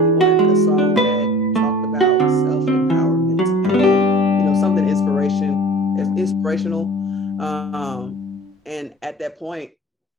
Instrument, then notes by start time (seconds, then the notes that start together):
hollow-body jazz guitar
Already playing: E3 D4 G#4
0.21 F#4
0.39 G#3
0.78 D4
0.96 A2 B4
1.56 A3
2.01 F#4
2.20 D3 C4
2.68 C4
2.90 E3
3.39 F#3
3.65 G2
3.69 G3
3.74 B3
3.79 D4
3.83 G4